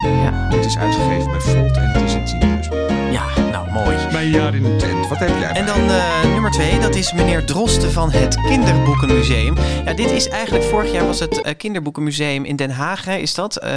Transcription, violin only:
X:1
M:4/4
L:1/16
Q:"Swing" 1/4=126
K:Fphr
V:1 name="Violin"
=a2 g2 a2 b2 a2 c2 e2 g2 | f6 e2 d2 =d2 e2 g2- | g4 z4 z b a f g a f g | =g a b c' d' c' b a g B d f g d z2 |
z4 e g b a =a b c' e'4 z | [K:Dm] z16 |]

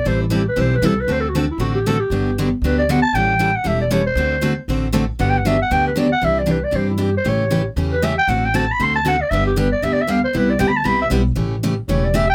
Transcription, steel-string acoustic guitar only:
X:1
M:4/4
L:1/8
Q:"Swing" 1/4=233
K:G
V:1 name="Steel-string acoustic guitar"
[E,G,CEA] z [E,G,CEA] z [E,G,CEA] z [E,G,CEA] z | [D,A,CFA] z [D,A,CFA] z [D,A,CFA] z [D,A,CFA] z | [D,F,B,DG] z [D,F,B,DG] z [D,F,B,DG] z [D,F,B,DG] z | [E,G,^CEA] z [E,G,CEA] z [E,G,CEA] z [E,G,CEA] z |
[D,A,CFA] z [D,A,CFA] z [D,A,CFA] z [D,A,CFA] z | [D,F,B,DG] z [D,F,B,DG] z [D,F,B,DG] z [D,F,B,DG] z | [K:C] [C,E,DG] z [C,E,DG] z [C,E,DG] z [C,E,DG] z | [^C,E,A,^CG] z [C,E,A,CG] z [C,E,A,CG] z [C,E,A,CG] z |
[D,A,C^FA] z [D,A,CFA] z [D,A,CFA] z [D,A,CFA] z | [D,G,B,DG] z [D,G,B,DG] z [D,G,B,DG] z [D,G,B,DG] z | [C,G,B,EG] z [C,G,B,EG] z [C,G,B,EG] z [C,G,B,EG] z | [^C,E,A,^CG] z [C,E,A,CG] z [C,E,A,CG] z [C,E,A,CG] z |]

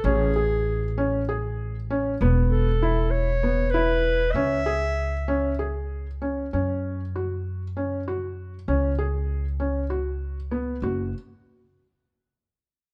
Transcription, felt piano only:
X:1
M:7/8
L:1/8
Q:1/4=98
K:F#m
V:1 name="Felt piano"
C G2 C G2 C | B,2 E2 B, E2 | C G2 C G2 C | C2 F2 C F2 |
C G2 C F2 B, | F z6 |]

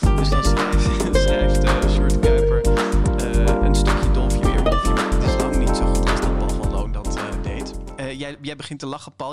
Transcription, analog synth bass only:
X:1
M:4/4
L:1/16
Q:1/4=109
K:Gm
V:1 name="Analog synth bass" clef=bass
G,,,2 z G,,, z G,,, z2 G,,, z G,,,2 z G,,,2 z | G,,,2 z G,,, z G,,, z2 G,,, z G,,,2 z G,,,2 z | F,,,2 z F,,, z F,,, z2 F,,, z F,,,2 z F,,,2 z | F,,,2 z F,,, z F,,, z2 F,,, z F,,,2 z F,,,2 z |]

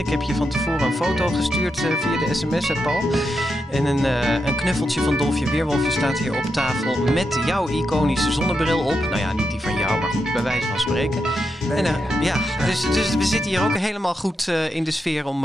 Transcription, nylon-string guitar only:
X:1
M:4/4
L:1/8
Q:1/4=122
K:A
V:1 name="Nylon-string guitar"
[A,DF] [DF] z [DF] [E,A,DF] [A,DF] z [A,D] | [E,B,CA] [B,CA] z [B,A] [E,B,EG] [B,E] z [B,EG] | [A,D] [DF] z [DF] [A,D] [A,DF] z [A,DF] | [E,B,CA] [CA] z [B,CA] [E,B,EG] [EG] z [B,EG] |
[F,A,DF] [A,DF] z [A,DF] [E,A,EF] [A,E] z [A,EF] | [E,B,CA] [B,CA] z [B,A] [E,B,EG] [B,EG] z [B,EG] | [A,DF] [DF] z F [E,A,D] [A,DF] z [A,DF] |]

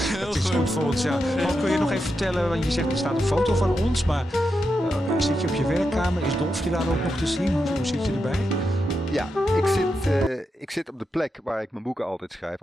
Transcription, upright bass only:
X:1
M:4/4
L:1/8
Q:"Swing" 1/4=210
K:Bm
V:1 name="Upright bass" clef=bass
D,,2 F,,2 A,,2 G,,2 | F,,2 E,,2 B,,,2 A,,,2 | G,,,2 ^A,,,2 =A,,,2 G,,,2 | F,,,2 E,,,2 E,,2 F,,2 |
B,,2 G,,2 F,,2 C,,2 | D,,2 E,,2 F,,2 D,,2 | B,,,2 D,,2 E,,2 F,,2 | A,,2 G,,2 F,,2 E,,2 |
D,,2 F,,2 A,,2 G,,2 |]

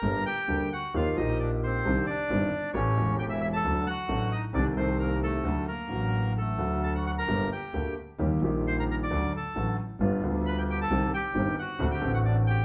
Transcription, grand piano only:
X:1
M:4/4
L:1/8
Q:1/4=133
K:Gm
V:1 name="Grand piano" clef=bass
[G,,,G,,G,B,DA] z [D,,D,G,B,DA] z [E,,E,F,B,EG] [B,,,B,,F,B,EG]3 | [C,,C,E,CDG] z [G,,,G,,E,CDG] z [A,,,A,,=E,A,^CG] [=E,,,=E,,E,A,CG]3 | [D,,D,^F,A,DA] z [A,,,A,,F,A,DA] z [C,,C,E,A,CA] [C,,C,E,A,CA]3 | [D,,D,^F,A,^F] z [A,,,D,F,F]3 [D,,D,F,A,F]3 |
[G,,,G,,D,A,B,G] z [D,,D,A,B,G] z [E,,E,G,B,G] [B,,,B,,E,G,B,G]3 | [D,,D,^F,A,^F] z [A,,,A,,D,F,A,F] z [G,,,G,,D,G,=B,=F] [D,,D,G,B,F]3 | [C,,C,E,G,CG] z [G,,,G,,E,G,CG] z [D,,D,A,C^F] [A,,,A,,D,A,CF]3 |]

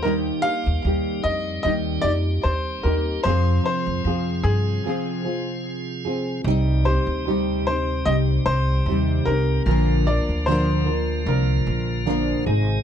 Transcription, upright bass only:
X:1
M:4/4
L:1/16
Q:"Swing 16ths" 1/4=75
K:Cm
V:1 name="Upright bass" clef=bass
E,,2 z E,, E,,2 F,,2 E,,2 F,,2 E,,2 E,,2 | F,,2 z F,, F,,2 G,,2 z8 | C,,3 D,,4- D,, C,,2 C,,2 E,,2 C,,2 | B,,,3 D,,4- D,, C,,2 B,,,4 A,,,2 |]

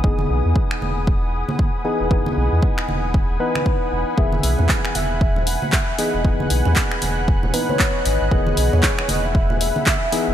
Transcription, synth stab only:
X:1
M:4/4
L:1/8
Q:"Swing 16ths" 1/4=116
K:E
V:1 name="Synth stab"
[E,B,DG]6- [E,B,DG] [E,B,DG] | [E,B,DG]4- [E,B,DG] [E,B,DB]3 | [D,E,B,G]6- [D,E,B,G] [E,B,DG] | [E,B,DG]4- [E,B,DG] [E,B,DB]3 |
[D,E,B,G]6- [D,E,B,G] [E,B,DG] |]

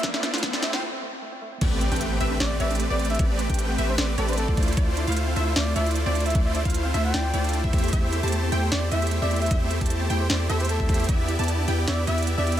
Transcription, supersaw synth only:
X:1
M:4/4
L:1/16
Q:"Swing 16ths" 1/4=152
K:Am
V:1 name="Supersaw synth"
[A,EFcd]3 [A,EFcf] [A,EFc]3 [A,EFcf] z8 | [A,CGBd]3 [A,CGBg]3 [A,CGBe]2 [A,CGBd]2 [A,CGBd]3 [A,CGBd]3 | [A,GBd]3 [A,CGBg]3 [A,CGBe]2 [A,CGBd]2 [A,CGBd]3 [A,EFcd]3 | [A,EFc]3 [A,EFcf]3 [A,EFce]2 [A,EFcd]2 [A,EFcd]3 [A,EFcd]3 |
[A,EFcd]3 [A,EFcf]3 [A,EFce]2 [A,EFc]2 [A,EFcd]3 [A,EGce]3 | [A,EGce]3 [A,EGca]3 [A,EGcg]2 [A,EGcd]2 [A,EGce]3 [A,EGce]3 | [A,EGce]3 [A,EGca]3 [A,EGcg]2 [A,EGcd]2 [A,EGce]3 [A,EGce]3 | [B,EGde]3 [B,EGda]3 [B,EGdg]2 [B,EGde]2 [B,EGde]3 [B,EGde]3 |]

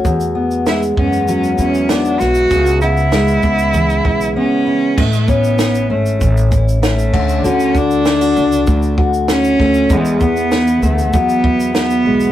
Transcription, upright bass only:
X:1
M:4/4
L:1/8
Q:1/4=98
K:A
V:1 name="Upright bass" clef=bass
E,,3 F,,2 E,,2 B,,, | C,,3 C,,2 B,,, z2 | A,,,3 G,,, A,,,3 D,, | D,,3 C,, D,,3 D,, |
E,,3 D,, E,,3 B,,, |]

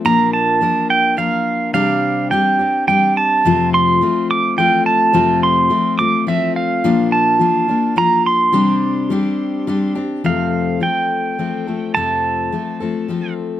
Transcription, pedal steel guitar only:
X:1
M:3/4
L:1/8
Q:1/4=106
K:F
V:1 name="Pedal steel guitar"
b a2 g f2 | f2 g2 g a- | a c'2 d' g a- | a c'2 d' e f- |
f a3 b c'- | c'4- c' z | f2 g4 | a4- a z |]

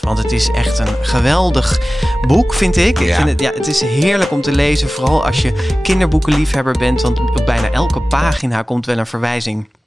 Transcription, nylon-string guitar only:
X:1
M:4/4
L:1/16
Q:1/4=143
K:Bblyd
V:1 name="Nylon-string guitar"
B2 A2 B2 d2 c2 B4 d2 | c3 B3 A8- A2 | A2 G2 A2 d2 c2 A4 c2 | B3 A3 G8- G2 |
B2 A2 B2 d2 c2 B4 d2 |]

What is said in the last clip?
Want het is echt een geweldig boek, vind ik. ik Ja. vind het, ja, het is heerlijk om te lezen, vooral als je kinderboekenliefhebber bent. Want op bijna elke pagina komt wel een verwijzing